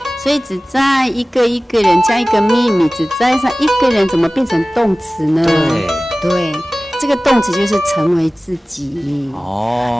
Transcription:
mandolin
0.05 C#5
1.84 A4
2.08 G#4
2.27 A4
2.49 B4
2.68 C#5
2.91 C#5
3.11 C#5
3.32 D5
3.50 C#5
3.67 B4
3.90 C#5
4.09 B4
4.50 A4
5.48 C#5
5.70 D5
5.89 E5
6.11 D5
6.30 C#5
6.54 D5
6.72 C#5
6.93 B4
7.28 B4
7.53 C#5
7.73 D5

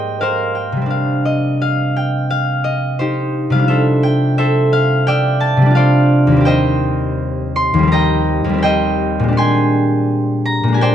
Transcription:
harp
Already playing: G#2 G3 A#3 D#4 G4 G#4 A#4 C5 D#5 G5
0.21 A#4 C5 F5
0.55 G5
0.72 C3
0.77 G3
0.82 C4
0.86 D4
0.90 F5
1.25 D#5
1.62 F5
1.96 G5
2.30 F5
2.64 D#5
2.99 D#4 G4 C5
3.50 C3 F5
3.54 G3
3.59 D4
3.64 F4
3.68 A4 C5 E5
4.03 G5
4.38 A4 C5 E5
4.73 F5
5.07 D5 E5 G5
5.40 A5
5.57 C3
5.62 G3
5.66 D4
5.70 F4
5.75 C5 D5 F5
6.27 D#2
6.32 G3
6.37 C4
6.41 G4
6.45 C5 D#5 G5
7.56 C6
7.74 D#2
7.79 G3
7.83 C4
7.87 G4
7.92 D#5 G5 A#5
8.44 D#2
8.49 G3
8.54 C4
8.58 G4
8.63 C5 D#5 G5
9.20 A#2 G#3
9.28 D4
9.33 G4
9.37 G5 G#5 C6
10.46 A#5
10.63 A#2
10.68 G#3
10.73 D4 G#5
10.77 G4
10.81 C5 D5 G5

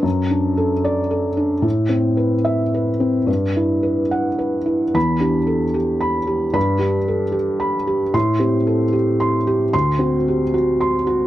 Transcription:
felt piano
0.02 F#2
0.30 D4
0.57 A4
0.84 D5
1.11 A4
1.37 D4
1.62 A2
1.89 C4
2.17 B4
2.45 E5
2.74 B4
3.00 C4
3.27 G2
3.56 E4
3.83 B4
4.11 F#5
4.39 B4
4.66 E4
4.94 E2 B5
5.20 D4 G4
5.47 A4
5.74 G4
6.01 B5
6.27 G4
6.53 G2 B5
6.78 D4 G4
7.08 A4
7.32 G4
7.60 B5
7.87 G4
8.14 A2 C6
8.39 C4 G4
8.67 A4
8.93 G4
9.20 C6
9.47 G4
9.73 D2 C6
9.99 C4 F#4
10.28 G4
10.54 F#4
10.81 C6
11.07 F#4

